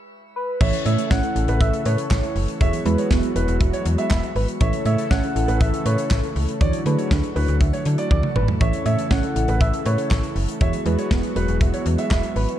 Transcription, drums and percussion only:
0.61 kick loud
0.61 crash loud
0.73 closed hi-hat medium
0.86 closed hi-hat medium
0.98 closed hi-hat medium
1.11 kick loud
1.11 snare loud
1.23 closed hi-hat medium
1.36 closed hi-hat medium
1.48 closed hi-hat soft
1.61 kick loud
1.61 closed hi-hat medium
1.73 closed hi-hat medium
1.85 closed hi-hat medium
1.98 closed hi-hat medium
2.11 kick loud
2.11 snare loud
2.11 clap loud
2.23 closed hi-hat soft
2.36 open hi-hat medium
2.48 closed hi-hat medium
2.61 kick loud
2.61 closed hi-hat medium
2.73 closed hi-hat medium
2.86 closed hi-hat medium
2.98 closed hi-hat medium
3.11 kick loud
3.11 snare loud
3.23 closed hi-hat medium
3.36 closed hi-hat medium
3.48 closed hi-hat soft
3.61 kick loud
3.61 closed hi-hat medium
3.73 closed hi-hat medium
3.86 closed hi-hat medium
3.98 closed hi-hat medium
4.11 kick loud
4.11 snare loud
4.11 clap loud
4.23 closed hi-hat soft
4.36 open hi-hat medium
4.48 closed hi-hat medium
4.61 kick loud
4.61 closed hi-hat medium
4.73 closed hi-hat medium
4.85 closed hi-hat medium
4.98 closed hi-hat medium
5.11 kick loud
5.11 snare loud
5.23 closed hi-hat medium
5.36 closed hi-hat medium
5.48 closed hi-hat soft
5.61 kick loud
5.61 closed hi-hat medium
5.74 closed hi-hat medium
5.86 closed hi-hat medium
5.98 closed hi-hat medium
6.11 kick loud
6.11 snare loud
6.11 clap loud
6.23 closed hi-hat soft
6.36 open hi-hat medium
6.49 closed hi-hat medium
6.61 kick loud
6.61 closed hi-hat medium
6.73 closed hi-hat medium
6.86 closed hi-hat medium
6.99 closed hi-hat medium
7.11 kick loud
7.11 snare loud
7.23 closed hi-hat medium
7.36 open hi-hat medium
7.48 closed hi-hat soft
7.61 kick loud
7.61 closed hi-hat medium
7.73 closed hi-hat medium
7.85 closed hi-hat medium
7.98 closed hi-hat medium
8.11 kick loud
8.11 high tom medium
8.23 mid tom medium
8.36 mid tom medium
8.48 floor tom loud
8.61 kick loud
8.61 closed hi-hat medium
8.73 closed hi-hat medium
8.86 closed hi-hat medium
8.99 closed hi-hat medium
9.11 kick loud
9.11 snare loud
9.23 closed hi-hat medium
9.36 closed hi-hat medium
9.48 closed hi-hat soft
9.61 kick loud
9.61 closed hi-hat medium
9.73 closed hi-hat medium
9.86 closed hi-hat medium
9.98 closed hi-hat medium
10.11 kick loud
10.11 snare loud
10.11 clap loud
10.23 closed hi-hat soft
10.36 open hi-hat medium
10.49 closed hi-hat medium
10.61 kick loud
10.61 closed hi-hat medium
10.73 closed hi-hat medium
10.86 closed hi-hat medium
10.99 closed hi-hat medium
11.11 kick loud
11.11 snare loud
11.23 closed hi-hat medium
11.36 closed hi-hat medium
11.48 closed hi-hat soft
11.61 kick loud
11.61 closed hi-hat medium
11.74 closed hi-hat medium
11.86 closed hi-hat medium
11.98 closed hi-hat medium
12.11 kick loud
12.11 snare loud
12.11 clap loud
12.23 closed hi-hat soft
12.36 open hi-hat medium
12.49 closed hi-hat medium

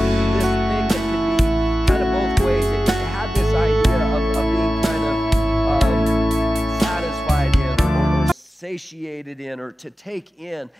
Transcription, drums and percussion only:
0.40 closed hi-hat medium
0.90 snare medium
0.90 closed hi-hat medium
1.39 kick medium
1.39 closed hi-hat medium
1.87 kick medium
1.87 closed hi-hat medium
2.37 kick medium
2.37 closed hi-hat medium
2.62 closed hi-hat medium
2.86 snare medium
2.86 closed hi-hat medium
3.35 closed hi-hat medium
3.84 kick loud
3.84 closed hi-hat medium
4.34 closed hi-hat medium
4.83 snare medium
4.83 closed hi-hat medium
5.32 kick medium
5.32 closed hi-hat medium
5.81 kick medium
5.81 closed hi-hat medium
6.06 closed hi-hat soft
6.31 closed hi-hat medium
6.56 closed hi-hat medium
6.80 snare medium
6.80 closed hi-hat medium
7.29 closed hi-hat medium
7.54 kick medium
7.79 kick loud
7.79 closed hi-hat medium
8.28 closed hi-hat medium

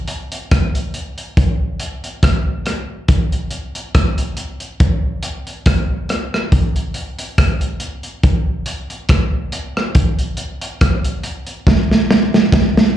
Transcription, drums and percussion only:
0.08 closed hi-hat medium
0.32 closed hi-hat medium
0.51 kick loud
0.51 cross-stick loud
0.51 closed hi-hat medium
0.75 closed hi-hat medium
0.94 closed hi-hat medium
1.18 closed hi-hat medium
1.37 kick loud
1.37 closed hi-hat medium
1.80 closed hi-hat medium
2.04 closed hi-hat medium
2.23 kick loud
2.23 cross-stick loud
2.23 closed hi-hat loud
2.66 cross-stick medium
2.66 closed hi-hat medium
3.08 kick loud
3.08 closed hi-hat medium
3.32 closed hi-hat soft
3.51 closed hi-hat medium
3.75 closed hi-hat medium
3.95 kick loud
3.95 cross-stick loud
3.95 closed hi-hat medium
4.18 closed hi-hat medium
4.37 closed hi-hat medium
4.60 closed hi-hat medium
4.80 kick loud
4.80 closed hi-hat medium
5.23 closed hi-hat medium
5.47 closed hi-hat soft
5.66 kick loud
5.66 cross-stick loud
5.66 closed hi-hat medium
6.09 cross-stick medium
6.09 closed hi-hat medium
6.34 cross-stick medium
6.52 kick loud
6.52 closed hi-hat medium
6.76 closed hi-hat medium
6.94 closed hi-hat medium
7.19 closed hi-hat medium
7.38 kick loud
7.38 cross-stick loud
7.38 closed hi-hat medium
7.61 closed hi-hat medium
7.80 closed hi-hat medium
8.03 closed hi-hat soft
8.23 kick loud
8.23 closed hi-hat medium
8.66 closed hi-hat medium
8.90 closed hi-hat medium
9.09 kick loud
9.09 cross-stick loud
9.09 closed hi-hat medium
9.52 closed hi-hat medium
9.77 cross-stick medium
9.95 kick loud
9.95 closed hi-hat loud
10.19 closed hi-hat medium
10.37 closed hi-hat medium
10.62 closed hi-hat medium
10.81 kick loud
10.81 cross-stick loud
10.81 closed hi-hat loud
11.05 closed hi-hat medium
11.23 closed hi-hat medium
11.47 closed hi-hat medium
11.67 kick loud
11.67 snare medium
11.91 snare medium
12.11 snare medium
12.34 snare medium
12.52 kick loud
12.52 snare medium
12.77 snare medium

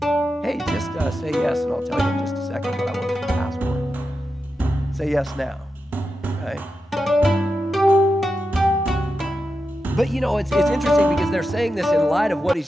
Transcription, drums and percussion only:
0.67 riq medium
0.67 darbuka dum medium
1.00 riq medium
1.00 darbuka dum medium
1.16 darbuka ka soft
1.32 riq medium
1.32 darbuka tek medium
1.81 riq soft
1.81 darbuka ka soft
1.98 riq medium
1.98 darbuka dum medium
2.15 darbuka ka soft
2.32 darbuka ka soft
2.63 riq soft
2.63 darbuka tek medium
2.97 darbuka ka soft
3.13 riq soft
3.13 darbuka ka soft
3.29 riq medium
3.29 darbuka dum medium
3.61 riq medium
3.61 darbuka dum loud
3.79 darbuka ka soft
3.94 riq medium
3.94 darbuka tek medium
4.44 riq soft
4.44 darbuka ka soft
4.60 riq medium
4.60 darbuka dum medium
4.77 darbuka ka soft
4.95 darbuka ka soft
5.26 riq medium
5.26 darbuka tek medium
5.75 riq soft
5.75 darbuka ka soft
5.92 riq medium
5.92 darbuka dum medium
6.24 riq medium
6.24 darbuka dum loud
6.40 darbuka ka soft
6.57 riq medium
6.57 darbuka tek medium
7.06 riq soft
7.06 darbuka ka soft
7.22 riq medium
7.22 darbuka dum medium
7.39 darbuka ka soft
7.88 riq soft
7.88 darbuka tek medium
8.21 darbuka ka soft
8.37 riq soft
8.53 riq medium
8.53 darbuka dum medium
8.86 riq medium
8.86 darbuka dum medium
9.03 riq soft
9.03 darbuka ka soft
9.19 riq soft
9.19 darbuka tek medium
9.68 riq soft
9.68 darbuka ka soft
9.85 riq medium
9.85 darbuka dum medium
10.01 riq soft
10.01 darbuka ka soft
10.18 riq soft
10.18 darbuka ka soft
10.51 riq medium
10.51 darbuka tek medium
10.60 darbuka ka medium
10.66 riq medium
10.66 darbuka tek medium
10.76 darbuka ka medium
10.83 riq medium
10.83 darbuka tek medium
10.93 darbuka ka medium
10.99 riq medium
10.99 darbuka tek medium
11.09 darbuka ka medium
11.16 darbuka dum medium
11.49 darbuka dum medium
11.65 darbuka ka soft
11.81 darbuka tek medium
12.31 darbuka ka soft
12.47 darbuka dum medium

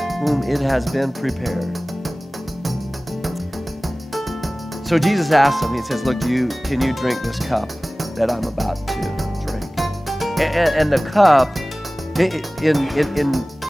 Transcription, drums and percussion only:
0.10 pandeiro medium
0.27 pandeiro medium
0.42 pandeiro soft
0.55 pandeiro medium
0.69 pandeiro medium
0.87 pandeiro medium
1.02 pandeiro soft
1.15 pandeiro medium
1.29 pandeiro soft
1.46 pandeiro medium
1.61 pandeiro soft
1.75 pandeiro medium
1.88 pandeiro medium
2.05 pandeiro medium
2.21 pandeiro soft
2.34 pandeiro medium
2.48 pandeiro medium
2.65 pandeiro medium
2.80 pandeiro soft
2.94 pandeiro medium
3.07 pandeiro medium
3.24 pandeiro medium
3.40 pandeiro soft
3.53 pandeiro medium
3.67 pandeiro medium
3.84 pandeiro medium
4.00 pandeiro soft
4.13 pandeiro medium
4.27 pandeiro medium
4.43 pandeiro medium
4.59 pandeiro soft
4.72 pandeiro medium
4.86 pandeiro medium
5.02 pandeiro medium
5.18 pandeiro soft
5.31 pandeiro medium
5.45 pandeiro medium
5.62 pandeiro medium
5.77 pandeiro soft
5.91 pandeiro medium
6.05 pandeiro medium
6.22 pandeiro medium
6.37 pandeiro soft
6.50 pandeiro medium
6.65 pandeiro medium
6.81 pandeiro medium
6.97 pandeiro soft
7.10 pandeiro medium
7.24 pandeiro medium
7.40 pandeiro medium
7.56 pandeiro soft
7.69 pandeiro medium
7.83 pandeiro medium
8.00 pandeiro medium
8.15 pandeiro soft
8.29 pandeiro medium
8.43 pandeiro medium
8.60 pandeiro medium
8.75 pandeiro soft
8.89 pandeiro medium
9.02 pandeiro medium
9.19 pandeiro medium
9.35 pandeiro soft
9.48 pandeiro medium
9.62 pandeiro medium
9.78 pandeiro medium
9.93 pandeiro soft
10.06 pandeiro medium
10.20 pandeiro medium
10.37 pandeiro medium
10.53 pandeiro soft
10.66 pandeiro medium
10.80 pandeiro medium
10.97 pandeiro medium
11.12 pandeiro soft
11.25 pandeiro medium
11.39 pandeiro medium
11.56 pandeiro medium
11.71 pandeiro soft
11.85 pandeiro medium
11.99 pandeiro medium
12.16 pandeiro medium
12.31 pandeiro soft
12.44 pandeiro medium
12.58 pandeiro medium
12.74 pandeiro medium
12.90 pandeiro soft
13.03 pandeiro medium
13.17 pandeiro medium
13.33 pandeiro medium
13.49 pandeiro soft
13.62 pandeiro medium

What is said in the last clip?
whom it has been prepared. So Jesus asked him, He says, Look, do you, can you drink this cup that I'm about to drink? And, and the cup, in, in, in